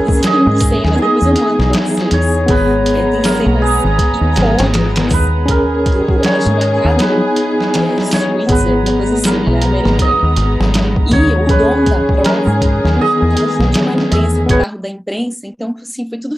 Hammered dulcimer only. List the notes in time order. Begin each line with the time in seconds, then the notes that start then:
Already playing: B4 E5 G#5
0.26 D#5
1.02 D#5
2.14 C#5
2.50 B4
3.25 A#4
3.62 G#4
5.14 B4
5.51 A#4
6.26 C#5
7.01 B4
8.14 C#5
8.52 B4
9.27 A#4
10.02 D#5
11.13 C#5
11.50 B4
12.25 A#4
13.01 D#5
14.13 E5
14.51 C#5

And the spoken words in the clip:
Existem cenas, depois eu mando para vocês. É, tem cenas icônicas do. Ela chama Catherine é, Switzer, uma coisa assim, ela é americana. E o dono da prova, que estava junto com a imprensa, com o carro da imprensa, então, assim, foi tudo